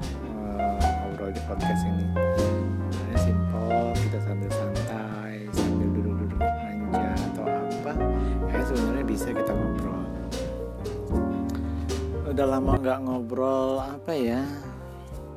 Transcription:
0.01 0.77 C#2 medium
0.01 brush sweep soft
0.01 snare soft
0.59 0.82 F5 medium
0.79 1.55 D#2 medium
0.79 snare soft
0.79 hi-hat pedal soft
0.84 1.63 F#5 medium
1.35 snare soft
1.57 2.34 F2 medium
1.57 brush sweep soft
1.57 snare soft
1.62 2.11 G#5 medium
2.16 3.13 C5 medium
2.36 3.13 F#2 medium
2.36 3.16 F3 soft
2.36 3.16 G#3 soft
2.36 3.16 C4 soft
2.36 3.16 D#4 medium
2.36 snare soft
2.36 hi-hat pedal soft
2.91 snare soft
3.14 3.92 F2 medium
3.14 3.72 D#5 medium
3.14 brush sweep soft
3.14 snare soft
3.70 4.52 F5 medium
3.94 4.71 G#2 medium
3.94 snare soft
3.94 hi-hat pedal soft
4.50 4.76 C#5 medium
4.50 snare soft
4.74 5.52 A#2 medium
4.74 6.07 D5 medium
4.74 brush sweep soft
4.74 snare soft
5.53 6.32 F2 medium
5.53 6.36 F3 soft
5.53 6.36 G#3 soft
5.53 6.36 A#3 soft
5.53 snare soft
5.53 hi-hat pedal soft
5.58 6.37 D4 medium
6.35 7.11 D#2 medium
6.35 brush sweep soft
6.41 6.88 A#4 medium
6.41 6.93 F5 medium
6.87 9.51 F#3 soft
6.91 9.53 A#2 soft
6.91 7.93 C#4 soft
6.91 7.41 A#4 medium
6.91 7.46 F#5 medium
7.15 7.91 A#2 medium
7.15 snare soft
7.15 hi-hat pedal soft
7.46 7.93 G#4 medium
7.46 7.94 F5 medium
7.70 snare soft
7.94 9.24 A#1 medium
7.94 8.76 C#4 soft
7.94 7.98 F#4 soft
7.94 7.99 D#5 soft
7.94 brush sweep soft
8.00 8.39 F#4 soft
8.00 8.39 D#5 medium
8.42 8.50 A#4 soft
8.54 8.74 D#4 medium
8.54 8.77 B4 medium
8.75 9.17 C#4 medium
8.75 9.22 A#4 medium
8.75 snare soft
8.75 hi-hat pedal soft
9.21 9.29 B4 soft
9.28 muted upright bass stroke soft
9.34 9.54 E4 medium
9.34 11.64 C#5 medium
9.51 11.06 A#1 medium
9.51 11.09 G#3 soft
9.51 11.10 A#3 soft
9.51 11.10 C#4 soft
9.51 brush sweep soft
9.55 11.11 E4 soft
10.31 10.83 C5 soft
10.31 snare soft
10.31 hi-hat pedal soft
10.60 11.00 A#4 soft
10.84 11.26 G#4 soft
10.84 snare soft
11.10 12.39 D#2 medium
11.10 12.67 G3 soft
11.10 12.68 A#3 soft
11.10 brush sweep soft
11.14 12.69 C#4 soft
11.14 12.70 F4 medium
11.89 12.39 G4 soft
11.89 snare soft
11.89 hi-hat pedal soft
12.14 12.55 A#4 soft
12.40 12.77 C#5 soft
12.40 muted upright bass stroke soft
12.62 12.77 F#3 soft
12.62 12.77 B3 soft
12.66 12.77 G#1 medium
12.66 12.77 D#4 soft
12.66 brush sweep soft
12.72 12.77 F#4 medium
12.72 12.77 D#5 medium

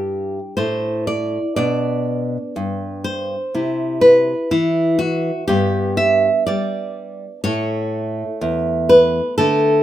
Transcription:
0.00 0.38 G2 medium
0.00 1.53 E4 soft
0.00 0.54 G4 medium
0.57 1.37 A2 medium
0.57 1.05 C5 medium
1.07 1.55 D5 medium
1.56 2.37 B2 medium
1.56 3.51 D4 soft
1.56 3.01 D5 medium
2.56 3.35 G2 medium
3.04 3.99 C5 medium
3.55 4.33 C3 medium
3.55 4.50 E4 soft
4.01 4.49 B4 medium
4.51 5.30 E3 medium
4.51 4.99 E4 medium
4.99 5.47 F#4 medium
5.48 6.27 G2 medium
5.48 7.40 B3 soft
5.48 5.96 G4 medium
5.97 6.45 E5 loud
6.46 7.25 G3 medium
6.46 7.40 D5 medium
7.44 8.22 A2 medium
7.44 9.35 A3 soft
7.44 8.86 C#5 medium
8.41 9.19 E2 medium
8.89 9.36 B4 medium
9.38 9.83 D3 medium
9.38 9.83 A3 soft
9.38 9.83 A4 medium

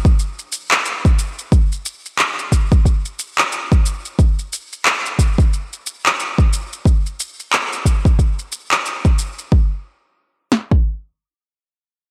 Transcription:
0.05 kick loud
0.05 shaker soft
0.19 shaker soft
0.39 shaker soft
0.52 shaker medium
0.71 clap medium
0.71 shaker soft
0.86 shaker soft
1.05 kick loud
1.05 shaker soft
1.19 shaker medium
1.39 shaker soft
1.52 kick loud
1.52 shaker soft
1.72 shaker soft
1.86 shaker medium
2.06 shaker soft
2.19 clap medium
2.19 shaker soft
2.39 shaker soft
2.52 kick medium
2.52 shaker medium
2.72 kick medium
2.72 shaker soft
2.85 kick medium
2.85 shaker soft
3.05 shaker soft
3.19 shaker medium
3.38 clap medium
3.38 shaker soft
3.52 shaker soft
3.72 kick medium
3.72 shaker soft
3.86 shaker medium
4.05 shaker soft
4.19 kick loud
4.19 shaker soft
4.39 shaker soft
4.53 shaker medium
4.73 shaker soft
4.85 clap medium
4.85 shaker soft
5.06 shaker soft
5.19 kick medium
5.19 shaker medium
5.38 kick medium
5.38 shaker soft
5.53 shaker soft
5.73 shaker soft
5.87 shaker medium
6.06 clap medium
6.06 shaker soft
6.20 shaker soft
6.38 kick medium
6.38 shaker soft
6.53 shaker medium
6.73 shaker soft
6.85 kick loud
6.85 shaker soft
7.06 shaker soft
7.20 shaker medium
7.40 shaker soft
7.53 clap medium
7.53 shaker soft
7.73 shaker soft
7.86 kick medium
7.86 shaker medium
8.05 kick medium
8.05 shaker soft
8.19 kick medium
8.19 shaker soft
8.39 shaker soft
8.52 shaker medium
8.71 clap medium
8.71 shaker soft
8.86 shaker soft
9.05 kick medium
9.05 shaker soft
9.19 shaker medium
9.39 shaker soft
9.52 kick loud
10.52 snare medium
10.71 kick medium

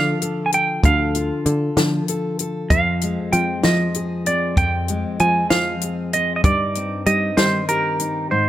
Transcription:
0.00 0.13 D3 medium
0.00 0.80 D3 medium
0.00 1.77 F3 medium
0.00 1.15 F4 medium
0.00 0.21 A4 medium
0.00 0.45 F5 medium
0.22 0.52 A4 medium
0.22 closed hi-hat medium
0.46 0.52 G#5 medium
0.52 0.80 A4 medium
0.52 0.82 G5 medium
0.52 closed hi-hat medium
0.83 1.30 D2 medium
0.83 2.67 D3 medium
0.83 1.46 A4 medium
0.83 2.36 F5 medium
0.83 kick medium
0.83 closed hi-hat medium
1.15 2.71 F4 medium
1.15 closed hi-hat medium
1.46 1.69 D3 medium
1.46 2.08 A4 medium
1.46 closed hi-hat medium
1.77 2.00 D3 medium
1.77 3.64 F3 medium
1.77 snare medium
1.77 closed hi-hat medium
2.08 2.39 A4 medium
2.08 closed hi-hat medium
2.39 2.67 A4 medium
2.39 closed hi-hat medium
2.70 3.17 F2 medium
2.70 4.53 F2 medium
2.70 3.33 C4 medium
2.70 3.32 F5 medium
2.70 kick medium
2.70 closed hi-hat medium
3.01 4.89 G#3 medium
3.01 closed hi-hat medium
3.33 3.56 F3 medium
3.33 4.27 C4 medium
3.33 3.61 G5 medium
3.33 closed hi-hat medium
3.63 3.87 F3 medium
3.63 4.54 F3 medium
3.63 4.26 D#5 medium
3.63 snare loud
3.63 closed hi-hat medium
3.94 4.54 G#4 medium
3.94 closed hi-hat medium
4.26 4.58 C4 medium
4.26 4.55 D5 medium
4.26 closed hi-hat medium
4.57 5.04 F2 medium
4.57 6.41 F2 medium
4.57 5.20 C4 medium
4.57 5.20 G5 medium
4.57 kick medium
4.57 closed hi-hat medium
4.88 6.45 G#3 medium
4.88 closed hi-hat medium
5.20 5.43 F3 medium
5.20 6.14 C4 medium
5.20 5.50 G#5 medium
5.20 closed hi-hat soft
5.50 5.74 F3 medium
5.50 6.41 F3 medium
5.50 6.13 F5 medium
5.50 snare medium
5.50 closed hi-hat medium
5.81 6.41 G#4 medium
5.81 closed hi-hat medium
6.13 6.45 C4 medium
6.13 6.35 D#5 medium
6.13 closed hi-hat medium
6.36 6.43 D#5 medium
6.44 6.91 G2 medium
6.44 8.28 G2 medium
6.44 7.07 D#4 medium
6.44 7.06 D5 medium
6.44 kick medium
6.44 closed hi-hat medium
6.75 8.48 C4 medium
6.75 closed hi-hat medium
7.06 7.30 G3 medium
7.06 7.99 D#4 medium
7.06 7.38 D#5 medium
7.06 closed hi-hat medium
7.37 8.48 D#3 medium
7.37 7.61 G3 medium
7.37 7.68 C5 medium
7.37 snare loud
7.37 closed hi-hat medium
7.69 8.27 G4 medium
7.69 8.27 A#4 medium
7.69 closed hi-hat medium
8.00 8.27 D#4 medium
8.00 closed hi-hat medium
8.31 8.48 G#2 medium
8.31 8.48 D#4 medium
8.31 8.48 C5 medium

